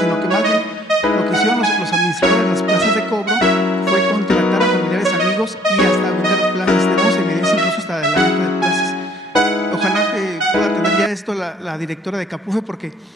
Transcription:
Already playing: G#3 D#4 E4 B4
0.30 C#5
0.44 D#5
0.90 D#5
1.03 G#3 D#4 E4 B4
1.33 F#5
1.63 G#5
1.92 G#5
2.22 F#3 C#4 E4 A#4 C#5
2.68 D#5
2.81 E5
3.27 F#5
3.41 F#3 C#4 E4 A#4 E5
3.87 C#5
4.30 F#3 B3 D#4 A#4
4.60 B4
5.05 C#5
5.19 D#5
5.65 D#5
5.78 F#3 B3 D#4 G#4 C#5
6.24 D#5
6.67 F#3 C#4 E4 A#4
6.97 C#5
7.43 D#5
7.57 E5
8.03 E5
8.16 F#3 C#4 E4 G#4 F#5
8.62 G#5
9.35 G#3 D#4 E4 B4 F#5
9.81 G#5
9.95 D#5
10.40 F#5
10.54 G#3 D#4 E4 B4
10.84 E5

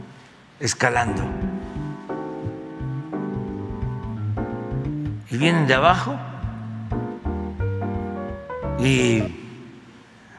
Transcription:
0.93 F#2
1.06 G2 E3 G3 B3 D4 F#4
1.18 B2
1.30 D3
1.41 F#3
1.62 E3
1.75 D3
2.09 D#3 A3 C4 D4 F#4
2.80 C3
3.00 D#3
3.12 D3 G3 A3 B3 D4 F#4
3.34 B2
3.48 G2
3.69 A2
3.82 B2
4.03 A2
4.16 G#2
4.36 A2 G#3 A#3 C4 D4 F4
4.50 A#2
4.71 C3
4.84 D3
5.05 G#2
5.41 G3 B3 C4 D4 E4
5.75 C3
5.88 B2
6.43 A2
6.90 A#2 G#3 A#3 B3 D4 F4
7.24 D#2 G3 A#3 D4 F4
7.59 G2 A#4
7.81 G3 A#3 D4 F4
7.94 F2
8.16 C#5
8.28 D#2
8.50 B4
8.62 C#2 F#3 A3 C#4 D#4 A4
8.97 B1 F#3 A3 C#4 F#4
9.20 D#5

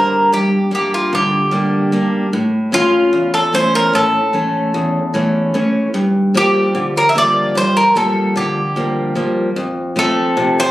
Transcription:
Already playing: D3 G3 A#3 D4 A#4
0.32 G2 G4
0.71 G3 A#3 D4 G4
0.94 F4
1.13 D3 G4
1.51 G3 A#3 D4
1.92 G3 A#3 D4
2.33 A2
2.72 C#3 A3 C#4 F4
3.13 E2
3.34 A4
3.53 E3 A3 C#4 C5
3.75 A#4
3.93 A2 A4
4.33 E3 A3 C#4
4.74 E2
5.14 E3 A3 C#4
5.54 E3 A3 C#4
5.94 G2
6.34 F3 G3 A#3 G4
6.75 D3
6.97 A#4
7.09 E5
7.15 F3 G3 A#3 D5
7.55 G2 C5
7.77 A#4
7.95 F3 G3 A#3 A4
8.36 D3 G4
8.76 F3 G3 A#3
9.15 F3 G3 A#3
9.56 F2
9.96 F3 A3 C4 A4
10.37 C3
10.60 C5

